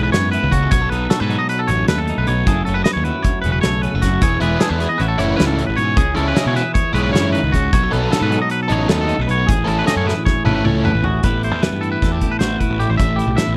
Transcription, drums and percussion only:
0.13 snare, closed hi-hat
0.33 closed hi-hat
0.52 kick, closed hi-hat
0.71 kick, closed hi-hat
0.92 closed hi-hat
1.10 snare, closed hi-hat
1.30 closed hi-hat
1.49 closed hi-hat
1.68 closed hi-hat
1.88 snare, closed hi-hat
2.08 closed hi-hat
2.27 closed hi-hat
2.47 kick, closed hi-hat
2.67 closed hi-hat
2.85 snare, closed hi-hat
3.05 closed hi-hat
3.24 kick, closed hi-hat
3.44 closed hi-hat
3.63 snare, closed hi-hat
3.83 closed hi-hat
4.02 kick, snare, closed hi-hat
4.22 kick, closed hi-hat
4.41 closed hi-hat
4.60 snare, closed hi-hat
4.80 snare, closed hi-hat
5.00 closed hi-hat
5.19 closed hi-hat
5.40 snare, closed hi-hat
5.59 closed hi-hat
5.78 closed hi-hat
5.97 kick, closed hi-hat
6.17 closed hi-hat
6.36 snare, closed hi-hat
6.56 snare, closed hi-hat
6.75 kick, closed hi-hat
6.95 closed hi-hat
7.15 snare, closed hi-hat
7.35 closed hi-hat
7.54 kick, closed hi-hat
7.73 kick, closed hi-hat
7.93 closed hi-hat
8.13 snare, closed hi-hat
8.32 closed hi-hat
8.50 closed hi-hat
8.70 closed hi-hat
8.89 snare, closed hi-hat
9.09 closed hi-hat
9.29 closed hi-hat
9.49 kick, closed hi-hat
9.68 closed hi-hat
9.87 snare, closed hi-hat
10.09 snare
10.27 kick, snare
10.46 high tom
10.65 mid tom
10.85 mid tom
11.04 floor tom
11.23 kick, closed hi-hat
11.43 closed hi-hat
11.63 snare, closed hi-hat
11.83 closed hi-hat
12.02 kick, snare, closed hi-hat
12.21 kick, closed hi-hat
12.40 snare, closed hi-hat
12.61 kick, closed hi-hat
12.80 closed hi-hat
13.00 kick, closed hi-hat
13.19 closed hi-hat
13.38 snare, closed hi-hat

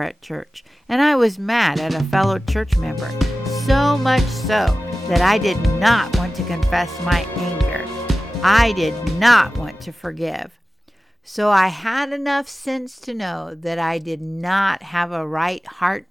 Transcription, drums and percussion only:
1.76 snare
1.90 snare
2.00 high tom
2.13 high tom
2.23 mid tom
2.48 floor tom
2.72 kick, closed hi-hat
2.98 open hi-hat, muted conga
3.11 closed hi-hat
3.21 kick, snare, clap, closed hi-hat, tambourine, high conga
3.46 open hi-hat, muted conga
3.59 closed hi-hat
3.70 kick, closed hi-hat, muted conga
3.95 open hi-hat
4.08 closed hi-hat
4.17 kick, snare, clap, closed hi-hat, tambourine, high conga
4.42 open hi-hat, high conga
4.58 closed hi-hat
4.67 kick, closed hi-hat
4.92 open hi-hat, muted conga
5.06 closed hi-hat
5.15 kick, snare, clap, closed hi-hat, tambourine, high conga
5.41 open hi-hat, muted conga
5.54 closed hi-hat, low conga
5.65 kick, closed hi-hat, muted conga, low conga
5.90 open hi-hat, low conga
6.04 closed hi-hat
6.13 kick, snare, clap, closed hi-hat, tambourine, high conga
6.37 open hi-hat, high conga
6.53 closed hi-hat
6.63 kick, closed hi-hat
6.88 open hi-hat
7.02 closed hi-hat
7.12 kick, snare, clap, closed hi-hat, tambourine, high conga
7.36 open hi-hat, muted conga
7.49 closed hi-hat
7.61 kick, closed hi-hat, muted conga
7.87 open hi-hat
8.00 closed hi-hat
8.09 kick, snare, clap, closed hi-hat, tambourine, high conga
8.34 open hi-hat, high conga
8.50 closed hi-hat
8.58 kick, closed hi-hat
8.83 open hi-hat, muted conga
8.97 closed hi-hat
9.07 kick, snare, clap, closed hi-hat, tambourine, high conga
9.31 open hi-hat, muted conga
9.44 closed hi-hat, low conga
9.55 kick, closed hi-hat, muted conga, low conga
9.80 open hi-hat, low conga
9.94 closed hi-hat
10.03 kick, snare, clap, closed hi-hat, tambourine, high conga
10.28 open hi-hat, high conga
10.43 closed hi-hat

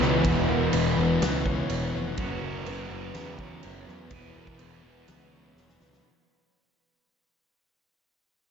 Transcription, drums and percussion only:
0.01 snare
0.25 kick, crash
0.73 crash
1.22 snare, crash
1.46 kick
1.70 crash
2.18 kick, crash
2.66 crash
3.15 snare, crash
3.39 kick
3.63 crash
3.88 snare
4.11 kick, crash
4.47 kick
4.59 crash
5.08 snare, crash
5.57 snare
5.69 snare
5.81 snare
5.93 snare

